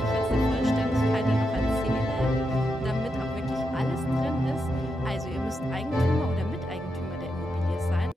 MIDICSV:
0, 0, Header, 1, 10, 480
1, 0, Start_track
1, 0, Tempo, 625000
1, 234, Time_signature, 3, 2, 24, 8
1, 6234, End_track
2, 0, Start_track
2, 0, Title_t, "Violin section"
2, 0, Program_c, 0, 48
2, 0, Note_on_c, 0, 76, 60
2, 232, Note_off_c, 0, 76, 0
2, 242, Note_on_c, 0, 76, 55
2, 474, Note_off_c, 0, 76, 0
2, 485, Note_on_c, 0, 76, 51
2, 715, Note_off_c, 0, 76, 0
2, 723, Note_on_c, 0, 76, 56
2, 954, Note_off_c, 0, 76, 0
2, 963, Note_on_c, 0, 76, 51
2, 1194, Note_off_c, 0, 76, 0
2, 1203, Note_on_c, 0, 76, 55
2, 1430, Note_off_c, 0, 76, 0
2, 1439, Note_on_c, 0, 76, 52
2, 1672, Note_off_c, 0, 76, 0
2, 1683, Note_on_c, 0, 76, 47
2, 1904, Note_off_c, 0, 76, 0
2, 1913, Note_on_c, 0, 76, 42
2, 2146, Note_off_c, 0, 76, 0
2, 2155, Note_on_c, 0, 76, 43
2, 2388, Note_off_c, 0, 76, 0
2, 2397, Note_on_c, 0, 76, 39
2, 2628, Note_off_c, 0, 76, 0
2, 2637, Note_on_c, 0, 76, 37
2, 2869, Note_off_c, 0, 76, 0
2, 2878, Note_on_c, 0, 76, 36
2, 3109, Note_off_c, 0, 76, 0
2, 3119, Note_on_c, 0, 76, 35
2, 3352, Note_off_c, 0, 76, 0
2, 3365, Note_on_c, 0, 76, 30
2, 3584, Note_off_c, 0, 76, 0
2, 3593, Note_on_c, 0, 76, 28
2, 3825, Note_off_c, 0, 76, 0
2, 3834, Note_on_c, 0, 76, 28
2, 4064, Note_off_c, 0, 76, 0
2, 4073, Note_on_c, 0, 76, 25
2, 4302, Note_off_c, 0, 76, 0
2, 4312, Note_on_c, 0, 76, 29
2, 4548, Note_off_c, 0, 76, 0
2, 4549, Note_on_c, 0, 74, 48
2, 6234, Note_off_c, 0, 74, 0
2, 6234, End_track
3, 0, Start_track
3, 0, Title_t, "Violin section"
3, 0, Program_c, 1, 48
3, 4, Note_on_c, 1, 69, 53
3, 234, Note_off_c, 1, 69, 0
3, 250, Note_on_c, 1, 69, 69
3, 477, Note_off_c, 1, 69, 0
3, 499, Note_on_c, 1, 69, 57
3, 719, Note_off_c, 1, 69, 0
3, 728, Note_on_c, 1, 69, 49
3, 956, Note_off_c, 1, 69, 0
3, 973, Note_on_c, 1, 69, 50
3, 1196, Note_off_c, 1, 69, 0
3, 1205, Note_on_c, 1, 69, 49
3, 1432, Note_off_c, 1, 69, 0
3, 1441, Note_on_c, 1, 69, 51
3, 1673, Note_off_c, 1, 69, 0
3, 1682, Note_on_c, 1, 67, 60
3, 1913, Note_off_c, 1, 67, 0
3, 1929, Note_on_c, 1, 67, 45
3, 2157, Note_off_c, 1, 67, 0
3, 2170, Note_on_c, 1, 67, 40
3, 2397, Note_off_c, 1, 67, 0
3, 2415, Note_on_c, 1, 67, 38
3, 2640, Note_off_c, 1, 67, 0
3, 2654, Note_on_c, 1, 67, 36
3, 2876, Note_off_c, 1, 67, 0
3, 2885, Note_on_c, 1, 67, 36
3, 3115, Note_off_c, 1, 67, 0
3, 3126, Note_on_c, 1, 67, 41
3, 3355, Note_off_c, 1, 67, 0
3, 3378, Note_on_c, 1, 67, 31
3, 3590, Note_off_c, 1, 67, 0
3, 3599, Note_on_c, 1, 67, 30
3, 3828, Note_off_c, 1, 67, 0
3, 3838, Note_on_c, 1, 67, 27
3, 4066, Note_off_c, 1, 67, 0
3, 4076, Note_on_c, 1, 67, 26
3, 4307, Note_off_c, 1, 67, 0
3, 4317, Note_on_c, 1, 67, 27
3, 4547, Note_on_c, 1, 69, 58
3, 4551, Note_off_c, 1, 67, 0
3, 6234, Note_off_c, 1, 69, 0
3, 6234, End_track
4, 0, Start_track
4, 0, Title_t, "Viola section"
4, 0, Program_c, 2, 48
4, 0, Note_on_c, 2, 60, 50
4, 231, Note_off_c, 2, 60, 0
4, 242, Note_on_c, 2, 60, 61
4, 473, Note_off_c, 2, 60, 0
4, 484, Note_on_c, 2, 60, 56
4, 714, Note_off_c, 2, 60, 0
4, 724, Note_on_c, 2, 60, 56
4, 950, Note_off_c, 2, 60, 0
4, 960, Note_on_c, 2, 60, 46
4, 1190, Note_off_c, 2, 60, 0
4, 1199, Note_on_c, 2, 60, 57
4, 1432, Note_off_c, 2, 60, 0
4, 1444, Note_on_c, 2, 60, 48
4, 1674, Note_off_c, 2, 60, 0
4, 1685, Note_on_c, 2, 60, 54
4, 1915, Note_off_c, 2, 60, 0
4, 1927, Note_on_c, 2, 60, 43
4, 2148, Note_off_c, 2, 60, 0
4, 2158, Note_on_c, 2, 60, 43
4, 2391, Note_off_c, 2, 60, 0
4, 2401, Note_on_c, 2, 60, 39
4, 2624, Note_off_c, 2, 60, 0
4, 2633, Note_on_c, 2, 60, 41
4, 2862, Note_off_c, 2, 60, 0
4, 2871, Note_on_c, 2, 60, 31
4, 3108, Note_off_c, 2, 60, 0
4, 3116, Note_on_c, 2, 60, 33
4, 3344, Note_off_c, 2, 60, 0
4, 3353, Note_on_c, 2, 60, 28
4, 3585, Note_off_c, 2, 60, 0
4, 3594, Note_on_c, 2, 60, 28
4, 3826, Note_off_c, 2, 60, 0
4, 3835, Note_on_c, 2, 60, 25
4, 4066, Note_off_c, 2, 60, 0
4, 4075, Note_on_c, 2, 60, 31
4, 4303, Note_off_c, 2, 60, 0
4, 4312, Note_on_c, 2, 60, 24
4, 4541, Note_off_c, 2, 60, 0
4, 4550, Note_on_c, 2, 60, 46
4, 6234, Note_off_c, 2, 60, 0
4, 6234, End_track
5, 0, Start_track
5, 0, Title_t, "French horn section"
5, 0, Program_c, 3, 60
5, 238, Note_on_c, 3, 52, 58
5, 238, Note_on_c, 3, 60, 63
5, 404, Note_off_c, 3, 52, 0
5, 404, Note_off_c, 3, 60, 0
5, 1676, Note_on_c, 3, 52, 50
5, 1677, Note_on_c, 3, 60, 53
5, 1842, Note_off_c, 3, 52, 0
5, 1843, Note_off_c, 3, 60, 0
5, 3120, Note_on_c, 3, 52, 32
5, 3127, Note_on_c, 3, 60, 34
5, 3285, Note_off_c, 3, 52, 0
5, 3290, Note_off_c, 3, 60, 0
5, 6234, End_track
6, 0, Start_track
6, 0, Title_t, "Analog synth bass"
6, 0, Program_c, 4, 38
6, 0, Note_on_c, 4, 45, 60
6, 138, Note_off_c, 4, 45, 0
6, 236, Note_on_c, 4, 45, 81
6, 379, Note_off_c, 4, 45, 0
6, 479, Note_on_c, 4, 45, 53
6, 622, Note_off_c, 4, 45, 0
6, 717, Note_on_c, 4, 45, 58
6, 860, Note_off_c, 4, 45, 0
6, 960, Note_on_c, 4, 45, 72
6, 1102, Note_off_c, 4, 45, 0
6, 1200, Note_on_c, 4, 57, 54
6, 1342, Note_off_c, 4, 57, 0
6, 1442, Note_on_c, 4, 45, 58
6, 1584, Note_off_c, 4, 45, 0
6, 1681, Note_on_c, 4, 48, 81
6, 1823, Note_off_c, 4, 48, 0
6, 1919, Note_on_c, 4, 48, 49
6, 2062, Note_off_c, 4, 48, 0
6, 2162, Note_on_c, 4, 48, 52
6, 2304, Note_off_c, 4, 48, 0
6, 2398, Note_on_c, 4, 48, 74
6, 2541, Note_off_c, 4, 48, 0
6, 2637, Note_on_c, 4, 60, 49
6, 2780, Note_off_c, 4, 60, 0
6, 2874, Note_on_c, 4, 48, 52
6, 3018, Note_off_c, 4, 48, 0
6, 3115, Note_on_c, 4, 48, 62
6, 3259, Note_off_c, 4, 48, 0
6, 3356, Note_on_c, 4, 48, 47
6, 3500, Note_off_c, 4, 48, 0
6, 3598, Note_on_c, 4, 48, 46
6, 3741, Note_off_c, 4, 48, 0
6, 3835, Note_on_c, 4, 48, 68
6, 3979, Note_off_c, 4, 48, 0
6, 4073, Note_on_c, 4, 60, 44
6, 4217, Note_off_c, 4, 60, 0
6, 4314, Note_on_c, 4, 48, 46
6, 4458, Note_off_c, 4, 48, 0
6, 4550, Note_on_c, 4, 41, 90
6, 4695, Note_off_c, 4, 41, 0
6, 4790, Note_on_c, 4, 41, 47
6, 4935, Note_off_c, 4, 41, 0
6, 5026, Note_on_c, 4, 53, 48
6, 5173, Note_off_c, 4, 53, 0
6, 5271, Note_on_c, 4, 41, 62
6, 5416, Note_off_c, 4, 41, 0
6, 5509, Note_on_c, 4, 41, 49
6, 5655, Note_off_c, 4, 41, 0
6, 5751, Note_on_c, 4, 41, 52
6, 5896, Note_off_c, 4, 41, 0
6, 5994, Note_on_c, 4, 41, 69
6, 6138, Note_off_c, 4, 41, 0
6, 6234, End_track
7, 0, Start_track
7, 0, Title_t, "Cello section"
7, 0, Program_c, 5, 48
7, 232, Note_on_c, 5, 45, 71
7, 294, Note_off_c, 5, 45, 0
7, 474, Note_on_c, 5, 45, 57
7, 536, Note_off_c, 5, 45, 0
7, 711, Note_on_c, 5, 45, 65
7, 773, Note_off_c, 5, 45, 0
7, 955, Note_on_c, 5, 45, 56
7, 1016, Note_off_c, 5, 45, 0
7, 1198, Note_on_c, 5, 45, 59
7, 1260, Note_off_c, 5, 45, 0
7, 1442, Note_on_c, 5, 45, 57
7, 1503, Note_off_c, 5, 45, 0
7, 1684, Note_on_c, 5, 48, 55
7, 1746, Note_off_c, 5, 48, 0
7, 1919, Note_on_c, 5, 48, 49
7, 1981, Note_off_c, 5, 48, 0
7, 2161, Note_on_c, 5, 48, 46
7, 2222, Note_off_c, 5, 48, 0
7, 2405, Note_on_c, 5, 48, 44
7, 2466, Note_off_c, 5, 48, 0
7, 2646, Note_on_c, 5, 48, 42
7, 2707, Note_off_c, 5, 48, 0
7, 2882, Note_on_c, 5, 48, 40
7, 2944, Note_off_c, 5, 48, 0
7, 3123, Note_on_c, 5, 48, 39
7, 3184, Note_off_c, 5, 48, 0
7, 3361, Note_on_c, 5, 48, 29
7, 3423, Note_off_c, 5, 48, 0
7, 3601, Note_on_c, 5, 48, 32
7, 3662, Note_off_c, 5, 48, 0
7, 3842, Note_on_c, 5, 48, 32
7, 3904, Note_off_c, 5, 48, 0
7, 4082, Note_on_c, 5, 48, 30
7, 4143, Note_off_c, 5, 48, 0
7, 4319, Note_on_c, 5, 48, 28
7, 4380, Note_off_c, 5, 48, 0
7, 4558, Note_on_c, 5, 41, 52
7, 6234, Note_off_c, 5, 41, 0
7, 6234, End_track
8, 0, Start_track
8, 0, Title_t, "Synth drone"
8, 0, Program_c, 6, 95
8, 0, Note_on_c, 6, 40, 67
8, 1645, Note_off_c, 6, 40, 0
8, 1681, Note_on_c, 6, 40, 67
8, 4527, Note_off_c, 6, 40, 0
8, 4560, Note_on_c, 6, 41, 60
8, 6234, Note_off_c, 6, 41, 0
8, 6234, End_track
9, 0, Start_track
9, 0, Title_t, "Double bass section"
9, 0, Program_c, 7, 48
9, 237, Note_on_c, 7, 33, 65
9, 298, Note_off_c, 7, 33, 0
9, 480, Note_on_c, 7, 33, 53
9, 541, Note_off_c, 7, 33, 0
9, 721, Note_on_c, 7, 33, 64
9, 783, Note_off_c, 7, 33, 0
9, 955, Note_on_c, 7, 33, 59
9, 1016, Note_off_c, 7, 33, 0
9, 1196, Note_on_c, 7, 33, 62
9, 1258, Note_off_c, 7, 33, 0
9, 1435, Note_on_c, 7, 33, 61
9, 1496, Note_off_c, 7, 33, 0
9, 1676, Note_on_c, 7, 36, 62
9, 1737, Note_off_c, 7, 36, 0
9, 1917, Note_on_c, 7, 36, 49
9, 1978, Note_off_c, 7, 36, 0
9, 2158, Note_on_c, 7, 36, 48
9, 2220, Note_off_c, 7, 36, 0
9, 2399, Note_on_c, 7, 36, 46
9, 2461, Note_off_c, 7, 36, 0
9, 2639, Note_on_c, 7, 36, 40
9, 2701, Note_off_c, 7, 36, 0
9, 2885, Note_on_c, 7, 36, 35
9, 2946, Note_off_c, 7, 36, 0
9, 3122, Note_on_c, 7, 36, 38
9, 3183, Note_off_c, 7, 36, 0
9, 3365, Note_on_c, 7, 36, 33
9, 3427, Note_off_c, 7, 36, 0
9, 3602, Note_on_c, 7, 36, 30
9, 3664, Note_off_c, 7, 36, 0
9, 3841, Note_on_c, 7, 36, 32
9, 3902, Note_off_c, 7, 36, 0
9, 4082, Note_on_c, 7, 36, 28
9, 4143, Note_off_c, 7, 36, 0
9, 4316, Note_on_c, 7, 36, 27
9, 4377, Note_off_c, 7, 36, 0
9, 4553, Note_on_c, 7, 29, 57
9, 6234, Note_off_c, 7, 29, 0
9, 6234, End_track
10, 0, Start_track
10, 0, Title_t, "Taiko and cinematic ensemble drums"
10, 237, Note_on_c, 9, 41, 80
10, 314, Note_off_c, 9, 41, 0
10, 1200, Note_on_c, 9, 41, 62
10, 1277, Note_off_c, 9, 41, 0
10, 1680, Note_on_c, 9, 41, 50
10, 1757, Note_off_c, 9, 41, 0
10, 6234, End_track
0, 0, End_of_file